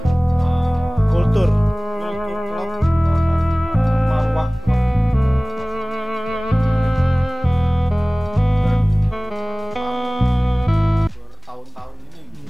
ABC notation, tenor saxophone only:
X:1
M:4/4
L:1/16
Q:"Swing 16ths" 1/4=65
K:Ephr
V:1 name="Tenor saxophone"
B,4 A,2 ^G,6 E4 | C3 z B,2 A,6 C4 | B,2 ^G,2 B,2 z A, G,2 B,4 E2 |]